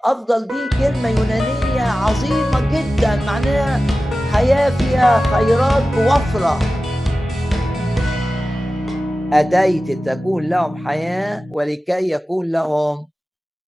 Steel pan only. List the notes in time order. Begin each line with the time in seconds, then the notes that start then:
0.50 B4
1.40 D#5
1.62 D#5
2.31 C#5
4.11 A#4
5.03 C#5
5.25 C#5
5.93 B4
7.97 B4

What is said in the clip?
أفضل دي كلمة يونانية عظيمة جدا معناها حياة فيها خيرات بوفرة. أتيت تكون لهم حياة ولكي يكون لهم